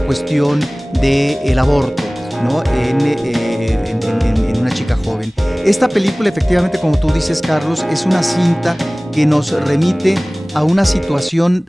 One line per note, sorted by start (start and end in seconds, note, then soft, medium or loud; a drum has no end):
0.00 0.51 F2 loud
0.00 1.50 F3 loud
0.00 1.51 D#4 medium
0.00 1.51 G4 medium
0.00 1.51 G#4 medium
0.00 1.51 A#4 loud
0.00 0.24 C5 loud
0.12 closed hi-hat medium
0.27 0.58 C5 medium
0.27 closed hi-hat medium
0.45 snare soft
0.45 closed hi-hat soft
0.61 0.92 F5 medium
0.61 snare loud
0.61 snare medium
0.61 closed hi-hat loud
0.79 closed hi-hat soft
0.95 1.54 D#2 loud
0.95 1.60 D#5 medium
0.95 kick medium
0.95 closed hi-hat medium
1.13 closed hi-hat medium
1.29 closed hi-hat medium
1.48 kick loud
1.48 closed hi-hat medium
1.62 1.92 F2 medium
1.62 2.31 F3 medium
1.62 2.31 D#4 medium
1.62 2.31 G4 medium
1.62 2.31 G#4 medium
1.62 2.32 A#4 loud
1.62 1.94 C5 medium
1.62 kick medium
1.62 closed hi-hat medium
1.82 closed hi-hat medium
1.97 2.27 G#2 loud
1.97 snare loud
1.97 snare medium
1.97 closed hi-hat loud
2.16 closed hi-hat medium
2.31 2.63 A#2 loud
2.31 2.61 A#2 loud
2.31 2.63 F3 medium
2.31 2.63 C4 medium
2.31 2.64 C#4 medium
2.31 2.64 D#4 medium
2.31 2.64 G#4 loud
2.31 closed hi-hat medium
2.50 closed hi-hat medium
2.64 3.28 A#2 loud
2.64 3.24 A#2 loud
2.64 3.28 F3 medium
2.64 3.28 C4 medium
2.64 3.29 C#4 medium
2.64 3.29 D#4 medium
2.64 3.29 G#4 loud
2.64 2.96 A#4 loud
2.64 kick loud
2.64 closed hi-hat medium
2.84 closed hi-hat medium
3.00 closed hi-hat medium
3.18 closed hi-hat soft
3.33 4.01 A#2 medium
3.33 4.00 F3 medium
3.33 4.01 A#3 medium
3.33 4.02 C#4 medium
3.33 4.02 D#4 medium
3.33 4.02 G#4 loud
3.33 3.64 C#5 medium
3.33 snare loud
3.33 snare medium
3.33 closed hi-hat loud
3.52 closed hi-hat soft
3.68 3.97 G#2 medium
3.68 4.18 A#4 medium
3.68 kick medium
3.68 closed hi-hat medium
3.86 closed hi-hat medium
4.01 4.33 G2 medium
4.01 4.31 G2 loud
4.01 4.33 F3 medium
4.01 4.34 A#3 medium
4.01 4.34 C4 medium
4.01 4.34 A4 loud
4.01 closed hi-hat medium
4.21 kick loud
4.21 closed hi-hat medium
4.35 4.65 F2 loud
4.35 5.15 G2 medium
4.35 5.15 F3 medium
4.35 5.15 A#3 medium
4.35 5.16 C4 medium
4.35 5.16 A4 loud
4.35 kick medium
4.35 closed hi-hat medium
4.55 closed hi-hat medium
4.70 snare loud
4.70 snare medium
4.70 closed hi-hat loud
4.89 kick medium
4.89 closed hi-hat medium
5.04 5.20 G#2 medium
5.04 closed hi-hat medium
5.23 closed hi-hat medium
5.37 5.97 F2 loud
5.37 6.96 F3 loud
5.37 6.96 D#4 medium
5.37 6.96 G4 medium
5.37 6.97 G#4 medium
5.37 6.97 A#4 loud
5.37 5.69 C5 loud
5.37 kick loud
5.37 closed hi-hat loud
5.57 closed hi-hat medium
5.72 6.03 C5 medium
5.72 closed hi-hat medium
5.90 snare soft
5.90 closed hi-hat soft
6.07 6.37 F5 medium
6.07 snare loud
6.07 snare medium
6.07 closed hi-hat loud
6.25 closed hi-hat soft
6.40 6.99 D#2 loud
6.40 7.05 D#5 medium
6.40 kick medium
6.40 closed hi-hat medium
6.59 closed hi-hat medium
6.74 closed hi-hat medium
6.93 kick loud
6.93 closed hi-hat medium
7.07 7.38 F2 loud
7.07 7.76 F3 medium
7.07 7.76 D#4 medium
7.07 7.77 G4 medium
7.07 7.77 G#4 medium
7.07 7.77 A#4 loud
7.07 7.39 C5 medium
7.07 kick loud
7.07 closed hi-hat medium
7.27 closed hi-hat medium
7.43 7.72 G#2 loud
7.43 snare loud
7.43 snare medium
7.43 closed hi-hat loud
7.61 closed hi-hat medium
7.76 8.08 A#2 loud
7.76 8.06 A#2 loud
7.76 8.09 F3 medium
7.76 8.09 C4 medium
7.76 8.09 C#4 medium
7.76 8.09 D#4 medium
7.76 8.10 G#4 loud
7.76 closed hi-hat medium
7.96 closed hi-hat medium
8.09 8.73 A#2 loud
8.09 8.70 A#2 loud
8.09 8.74 F3 medium
8.09 8.74 C4 medium
8.09 8.74 C#4 medium
8.09 8.74 D#4 medium
8.09 8.74 G#4 loud
8.09 closed hi-hat loud
8.30 closed hi-hat medium
8.45 closed hi-hat medium
8.63 snare soft
8.63 closed hi-hat soft
8.78 9.47 A#2 medium
8.78 9.46 F3 medium
8.78 9.47 C4 medium
8.78 9.48 C#4 medium
8.78 9.48 D#4 medium
8.78 9.48 G#4 loud
8.78 snare loud
8.78 snare medium
8.78 closed hi-hat loud
8.98 closed hi-hat soft
9.13 9.43 G#2 medium
9.13 closed hi-hat medium
9.32 closed hi-hat medium
9.47 9.79 G2 loud
9.47 9.77 G2 loud
9.47 9.79 F3 medium
9.47 9.79 A#3 medium
9.47 9.79 C4 medium
9.47 9.80 A4 loud
9.47 closed hi-hat medium
9.66 closed hi-hat medium
9.81 10.11 F2 loud
9.81 10.60 G2 medium
9.81 10.61 F3 medium
9.81 10.61 A#3 medium
9.81 10.61 C4 medium
9.81 10.61 A4 loud
9.81 closed hi-hat medium
10.00 closed hi-hat medium
10.16 snare loud
10.16 snare medium
10.16 closed hi-hat loud
10.34 closed hi-hat medium
10.49 10.66 G#2 medium
10.49 closed hi-hat medium
10.69 closed hi-hat medium
10.83 11.29 F2 loud
10.83 11.29 F3 medium
10.83 11.29 D#4 medium
10.83 11.29 G4 medium
10.83 11.29 G#4 medium
10.83 11.29 A#4 loud
10.83 11.14 C5 loud
10.83 kick loud
10.83 closed hi-hat medium
11.03 closed hi-hat medium
11.18 11.29 C5 medium
11.18 closed hi-hat medium